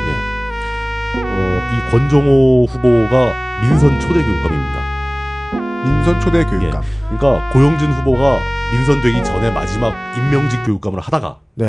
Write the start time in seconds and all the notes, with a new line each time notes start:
Already playing: G#1 G#3 B3 F#4 B4
0.50 A#4
1.14 B3 F#4 A#4
1.23 F#4
1.54 B1
2.69 F#4
3.71 C#2 G#3 B3 F4
3.79 A#4
4.50 G#4
5.52 G#3 B3 F4, muted upright bass stroke
5.59 F4
5.89 G#1
7.03 F4
7.71 C#2
8.08 F#1
8.13 A#4
9.14 F#3
9.19 A#3 G#4
9.25 G#4
9.90 F#4, muted upright bass stroke
10.26 A#1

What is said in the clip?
예. 어, 이 권정호 후보가 민선 초대 교육감입니다. 민선 초대 교육감. 예. 그러니까 고영진 후보가 민선 되기 전에 마지막 임명직 교육감을 하다가 네.